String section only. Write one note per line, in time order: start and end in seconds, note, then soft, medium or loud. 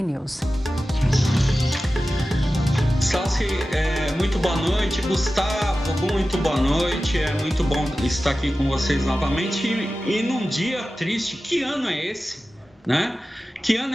0.42 3.07 G4 medium
0.69 3.07 C5 medium
0.94 3.06 F5 medium
2.31 6.77 F4 medium
2.59 6.85 A#4 medium
2.87 4.20 D#5 medium
4.84 6.85 D5 loud
6.09 7.98 D#4 medium
6.20 7.98 C5 medium
6.24 7.98 G#4 medium
7.98 11.78 F4 medium
8.05 11.85 A#4 medium
8.12 11.93 D#5 medium